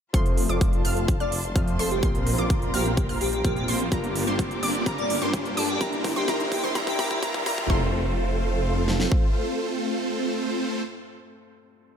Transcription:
0.13 detuned saw bass F1, grand piano F3 A3 C4 F4, supersaw synth A3 C4 F4 A4 C5, synth pluck C6, kick, closed hi-hat, riser
0.26 closed hi-hat
0.37 open hi-hat
0.48 detuned saw bass F1, grand piano F3 A3 C4 F4, supersaw synth A3 C4 F4 A4 D5, synth pluck D6, closed hi-hat
0.61 kick, closed hi-hat
0.73 closed hi-hat
0.85 detuned saw bass F1, supersaw synth A3 C4 F4 A4 F5, synth pluck F6, open hi-hat
0.97 closed hi-hat
1.08 kick, closed hi-hat
1.20 detuned saw bass F1, supersaw synth A3 C4 F4 A4, digital synth lead D5, synth pluck F6, closed hi-hat
1.32 open hi-hat
1.44 closed hi-hat
1.55 detuned saw bass F2, grand piano F3 A3 C4 F4, supersaw synth A3 C4 F4 A4 F5, synth pluck F6, kick, closed hi-hat
1.68 closed hi-hat
1.79 detuned saw bass F1, supersaw synth A3 C4 F4 A4 C5, digital synth lead A4, synth pluck C6, open hi-hat
1.91 digital synth lead G4, closed hi-hat
2.02 detuned saw bass A#1, grand piano A#2 F3 A#3 C4 F4, supersaw synth A#3 C4 A#4 C5, string section A#5, synth pluck C6, kick, closed hi-hat
2.15 closed hi-hat
2.27 open hi-hat
2.37 detuned saw bass A#1, grand piano A#2 F3 A#3 C4 F4, supersaw synth A#3 C4 F4 A#4 D5, synth pluck D6, closed hi-hat
2.50 kick, closed hi-hat
2.62 closed hi-hat
2.74 detuned saw bass A#1, supersaw synth A#3 C4 F4 A#4 F5, digital synth lead G4, synth pluck F6, open hi-hat
2.86 closed hi-hat
2.97 kick, closed hi-hat
3.09 detuned saw bass A#1, supersaw synth A#3 C4 F4 A#4 F5, synth pluck F6, open hi-hat
3.21 digital synth lead G4, open hi-hat
3.33 digital synth lead G4, closed hi-hat
3.44 detuned saw bass A#1, grand piano A#2 F3 A#3 C4 F4, supersaw synth A#3 C4 F4 A#4 F5, digital synth lead G4, synth pluck F6, kick, closed hi-hat
3.56 digital synth lead G4, closed hi-hat
3.68 detuned saw bass A#1, supersaw synth A#3 C4 F4 A#4 C5, digital synth lead G4, synth pluck C6, open hi-hat
3.80 closed hi-hat
3.91 detuned saw bass G1, grand piano G2 G3 A#3 D4 F4, supersaw synth A#3 D4 F4 G4 A#4, string section A#4 G5 D6, synth pluck A#5, kick, closed hi-hat
4.04 closed hi-hat
4.16 open hi-hat
4.26 detuned saw bass G1, grand piano G2 G3 A#3 D4 F4, supersaw synth A#3 D4 F4 G4 C5, synth pluck C6, closed hi-hat
4.39 kick, closed hi-hat
4.51 closed hi-hat
4.63 detuned saw bass G1, supersaw synth A#3 D4 F4 G4 D5, synth pluck D6, open hi-hat
4.75 closed hi-hat
4.86 detuned saw bass G1, grand piano G2 G3 A#3 D4 F4, supersaw synth A#3 D4 F4 G4 A#4, synth pluck A#5, kick, closed hi-hat
4.98 digital synth lead D5, closed hi-hat
5.10 open hi-hat
5.21 grand piano G2 G3 A#3 D4 F4, detuned saw bass G2, supersaw synth A#3 D4 F4 G4 C5, synth pluck C6, closed hi-hat
5.34 kick, closed hi-hat
5.45 closed hi-hat
5.57 detuned saw bass G2, supersaw synth A#3 D4 F4 G4 D5, digital synth lead A4, synth pluck D6, open hi-hat
5.69 digital synth lead G4, closed hi-hat
5.80 detuned saw bass G1, grand piano G2 G3 A#3 D4 E4, supersaw synth A#3 E4 A#4, string section E4 C5 C6, synth pluck A#5, kick, closed hi-hat
5.93 closed hi-hat
6.04 kick, open hi-hat
6.15 detuned saw bass G1, grand piano G2 G3 A#3 D4 E4, supersaw synth A#3 D4 E4 G4 C5, digital synth lead G4, synth pluck C6, closed hi-hat
6.27 detuned saw bass G1, grand piano G2 G3 A#3 D4 E4, supersaw synth A#3 D4 E4 G4 A#4, synth pluck A#5, kick, closed hi-hat
6.40 closed hi-hat
6.52 digital synth lead G4, kick, open hi-hat
6.62 detuned saw bass G1, grand piano G2 G3 A#3 D4 E4, supersaw synth A#3 D4 E4 G4 C5, synth pluck C6, closed hi-hat
6.75 detuned saw bass G1, grand piano G2 G3 A#3 D4 E4, supersaw synth A#3 D4 E4 G4 A#4, synth pluck A#5, kick, closed hi-hat
6.87 digital synth lead G4, kick, open hi-hat
6.98 detuned saw bass G1, grand piano G2 G3 A#3 D4 E4, supersaw synth A#3 D4 E4 G4 A#4, digital synth lead G4, synth pluck A#5, kick, open hi-hat
7.11 digital synth lead G4, kick, closed hi-hat
7.22 grand piano G2 G3 A#3 D4 E4, detuned saw bass G2, supersaw synth A#3 D4 E4 G4 A#4, synth pluck A#5, kick, closed hi-hat
7.34 kick, closed hi-hat
7.46 grand piano G2 G3 A#3 D4 E4, detuned saw bass G2, supersaw synth A#3 D4 E4 G4 A#4, synth pluck A#5, kick, open hi-hat
7.58 kick
7.68 detuned saw bass F1, grand piano A3 C4 F4 A4, supersaw synth A3 C4 F4 A4 C5, string section A3 F4 C5 F5, synth pluck C6, kick
8.88 snare
9.00 snare
9.12 kick

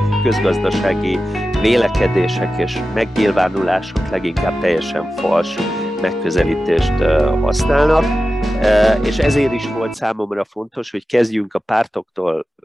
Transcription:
Already playing: upright bass G#1, grand piano G#3 B3 D#4, clean electric guitar B4
0.12 clean electric guitar A#4
0.31 grand piano G#3 B3 D#4, clean electric guitar G#4, ride
0.72 grand piano G#3 B3 D#4, snare, ride
1.14 grand piano G#3 B3 D#4, ride
1.35 clean electric guitar F#4
1.53 grand piano G#3 B3 D#4, clean electric guitar E4, kick, ride
1.95 upright bass B1, grand piano A3 B3 D#4, clean electric guitar F#4, kick, ride
2.35 grand piano A3 B3 D#4, ride
2.75 grand piano A3 B3 D#4, ride
3.16 grand piano A3 B3 D#4, snare, ride
3.56 grand piano A3 B3 D#4, ride
3.96 grand piano A3 B3 D#4, kick, ride
4.36 upright bass C#2, grand piano G#3 C#4 F4, clean electric guitar F4, kick, ride
4.77 grand piano G#3 C#4 F4, ride
5.17 grand piano G#3 C#4 F4, clean electric guitar C#5, ride
5.57 grand piano G#3 C#4 F4, clean electric guitar A#4, snare, ride
5.97 grand piano G#3 C#4 F4, ride
6.38 grand piano G#3 C#4 F4, clean electric guitar G#4, kick, ride
6.78 upright bass F#1, grand piano A#3 C#4 F#4, clean electric guitar F#4, kick, ride
7.19 grand piano A#3 C#4 F#4, ride
7.59 grand piano A#3 C#4 F#4, clean electric guitar E4, kick, ride
7.99 grand piano A#3 C#4 F#4, clean electric guitar F#4, snare
8.40 grand piano A#3 C#4 F#4, snare
8.63 snare
8.81 grand piano A#3 C#4 F#4, snare
9.03 snare
9.22 upright bass A1, grand piano A3 C#4 E4, clean electric guitar E4, kick, ride
9.63 grand piano A3 C#4 E4, ride

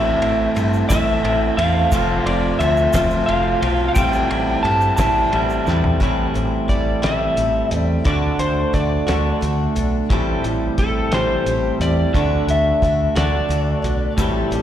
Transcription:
Already playing: fingered electric bass A1, steel-string acoustic guitar A2 E3 A3 C4 E4 A4, electric slide guitar E5
0.20 fingered electric bass A1, clean electric guitar A3 C4 E4, ride
0.55 fingered electric bass G2, steel-string acoustic guitar A3 C4 E4 A4, ride, shaker
0.73 shaker
0.89 fingered electric bass A1, steel-string acoustic guitar A2 E3 A3 C4 E4 A4, electric slide guitar E5, kick, snare, ride, shaker
1.23 fingered electric bass A1, clean electric guitar E3 A3 C4 E4, ride
1.57 fingered electric bass E2, steel-string acoustic guitar C4 A4, clean electric guitar E4, electric slide guitar F5, ride
1.61 steel-string acoustic guitar A3
1.91 fingered electric bass F1, clean electric guitar F2 C3, steel-string acoustic guitar F3 A3 C4 F4 A4, kick, ride, shaker
2.25 fingered electric bass F1, clean electric guitar F3 A3 C4 F4, electric slide guitar D5, ride
2.59 fingered electric bass D2, steel-string acoustic guitar A3 C4 F4 A4, electric slide guitar E5, ride, shaker
2.77 shaker
2.93 fingered electric bass F1, clean electric guitar F2 C3, steel-string acoustic guitar F3 A3 C4 F4 A4, kick, snare, ride, shaker
3.10 shaker
3.26 fingered electric bass F1, clean electric guitar F3 A3 C4 F4, electric slide guitar F5, ride
3.62 fingered electric bass B1, clean electric guitar F3 A3, steel-string acoustic guitar C4 F4 A4, ride
3.88 electric slide guitar F5
3.95 fingered electric bass A1, steel-string acoustic guitar A2 E3 G3 C4 E4, electric slide guitar G5, kick, ride, shaker
3.99 steel-string acoustic guitar A4
4.13 shaker
4.30 fingered electric bass A1, clean electric guitar G3 C4 E4, ride
4.63 fingered electric bass G2, steel-string acoustic guitar G3 C4 E4, electric slide guitar A5, ride
4.67 steel-string acoustic guitar A4
4.81 shaker
4.96 fingered electric bass A1, steel-string acoustic guitar A2 E3 G3 C4 E4 A4, electric slide guitar A5, kick, snare, ride, shaker
5.32 fingered electric bass A1, clean electric guitar E3 G3 C4 E4, ride
5.50 shaker
5.66 fingered electric bass E2, steel-string acoustic guitar G3 C4 E4 A4, snare, shaker
5.84 floor tom
6.00 fingered electric bass A1, steel-string acoustic guitar A2 E3 G3 C4 E4 A4, kick, closed hi-hat
6.34 fingered electric bass A1, steel-string acoustic guitar G3 C4 E4 A4, closed hi-hat
6.68 fingered electric bass A1, steel-string acoustic guitar G3 C4 E4 A4, electric slide guitar D5, kick, closed hi-hat
7.02 fingered electric bass A1, steel-string acoustic guitar A2 E3 G3 C4 E4 A4, electric slide guitar E5, snare, closed hi-hat
7.36 fingered electric bass A1, steel-string acoustic guitar G3 C4 E4 A4, closed hi-hat
7.71 fingered electric bass E2, steel-string acoustic guitar G3 C4 E4 A4, closed hi-hat
7.77 electric slide guitar D5
8.04 fingered electric bass D2, steel-string acoustic guitar D3 A3 D4 F#4 A4, electric slide guitar D5, kick, closed hi-hat
8.39 fingered electric bass D2, steel-string acoustic guitar D4 F#4 A4, electric slide guitar C5, closed hi-hat
8.73 fingered electric bass D2, steel-string acoustic guitar A3 D4 F#4 A4, electric slide guitar D5, kick, closed hi-hat
9.07 fingered electric bass D2, steel-string acoustic guitar D3 A3 D4 F#4 A4, snare, closed hi-hat
9.41 fingered electric bass D2, steel-string acoustic guitar A3 D4 F#4 A4, closed hi-hat
9.75 fingered electric bass B1, steel-string acoustic guitar D4 F#4 A4, closed hi-hat
10.10 fingered electric bass A1, steel-string acoustic guitar A2 E3 G3 C4 E4 A4, clean electric guitar G4, kick, closed hi-hat
10.44 fingered electric bass A1, steel-string acoustic guitar G3 C4 E4 A4, closed hi-hat
10.78 fingered electric bass A1, steel-string acoustic guitar G3 C4 E4 A4, electric slide guitar A4, kick, closed hi-hat
11.11 fingered electric bass A1, steel-string acoustic guitar A2 E3 G3 C4 E4 A4, clean electric guitar G4, electric slide guitar C5, snare, closed hi-hat
11.46 fingered electric bass A1, steel-string acoustic guitar G3 C4 E4 A4, closed hi-hat
11.80 fingered electric bass E2, steel-string acoustic guitar C4 E4 A4, electric slide guitar D5, closed hi-hat
11.84 steel-string acoustic guitar G3
12.14 fingered electric bass D2, steel-string acoustic guitar D3 A3 D4 F#4 A4, kick, closed hi-hat
12.47 fingered electric bass D2, steel-string acoustic guitar F#4 A4, electric slide guitar E5, closed hi-hat
12.52 steel-string acoustic guitar D4
12.82 fingered electric bass D2, steel-string acoustic guitar A3 D4 F#4 A4, kick, closed hi-hat
13.15 fingered electric bass D2, steel-string acoustic guitar D3 A3 D4 F#4 A4, electric slide guitar D5, snare, closed hi-hat
13.49 fingered electric bass D2, steel-string acoustic guitar A3 D4 F#4 A4, closed hi-hat
13.82 fingered electric bass B1, steel-string acoustic guitar D4 F#4 A4, closed hi-hat
14.17 fingered electric bass A1, steel-string acoustic guitar A2 E3 G3 C4 E4 A4, clean electric guitar G4, kick, closed hi-hat, shaker
14.50 fingered electric bass A1, steel-string acoustic guitar G3 C4 E4 A4, closed hi-hat

